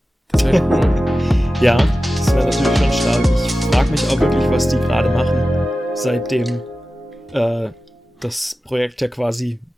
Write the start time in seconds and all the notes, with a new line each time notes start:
0.34 F1 F3 G#3 C4 D#4 F4 G#4 C5 G#5 D#6, kick, closed hi-hat, cabasa
0.47 cabasa
0.58 open hi-hat, cabasa
0.64 G#4
0.71 F3 G#3 C4 D#4 G#4, closed hi-hat, cabasa
0.82 kick, snare, closed hi-hat
0.87 F5
0.96 cabasa
1.07 open hi-hat, cabasa
1.20 closed hi-hat, cabasa
1.31 kick, closed hi-hat, cabasa
1.44 cabasa
1.55 open hi-hat, cabasa
1.68 closed hi-hat, cabasa
1.79 kick, snare, closed hi-hat, cabasa
1.92 cabasa
2.03 open hi-hat, cabasa
2.16 closed hi-hat, cabasa
2.27 A#1 A#3 C#4 F4 G#4 A#4 C#5 C#6, kick, closed hi-hat, cabasa
2.41 cabasa
2.52 open hi-hat, cabasa
2.64 A#3 C#4 F4 G#4 C#5 D#5, closed hi-hat, cabasa
2.76 kick, snare, closed hi-hat, cabasa
2.89 C#5, cabasa
3.00 open hi-hat, cabasa
3.13 closed hi-hat, cabasa
3.24 C5, kick, closed hi-hat, cabasa
3.38 cabasa
3.49 open hi-hat, cabasa
3.61 A#4, closed hi-hat, cabasa
3.73 kick, snare, closed hi-hat, cabasa
3.86 cabasa
3.97 C5, open hi-hat, cabasa
4.10 closed hi-hat, cabasa
4.20 F1 F3 G#3 C4 D#4 F4 G#4 C5 D#5 G#5
4.29 G#4
4.36 F5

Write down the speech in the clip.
Das wäre cool. ja, das wäre natürlich schon stark. Ich frage mich auch wirklich, was die gerade machen, seitdem äh, das Projekt ja quasi